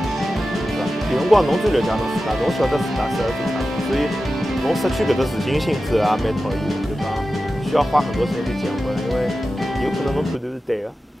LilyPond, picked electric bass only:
\new Staff \with { instrumentName = "Picked electric bass" } { \clef bass \time 4/4 \key c \mixolydian \tempo 4 = 185 d,8 d,8 d,8 d,8 d,4 d,4 | d,8 d,8 d,8 d,8 d,4 d,8 c,8 | c,8 c,8 c,8 c,8 c,4 c,4 | c,8 c,8 c,8 c,8 c,4 ges,,4 |
g,,8 g,,8 f,,8 g,,8 g,,8 d,8 g,,4 | g,,4 d,8 g,,8 g,,8 g,,8 b,,8 c,8 | c,8 c,8 bes,,8 c,8 c,8 g,8 c,4 | c,4 g,8 c,8 c,8 c,8 e,4 | }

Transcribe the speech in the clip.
嗯，对伐？有辰光侬最了解侬自家，侬晓得自家适合做啥物事，所以侬失去搿只自信心之后也蛮讨厌，就讲需要花很多时间去捡回来，因为有可能侬判断是对个。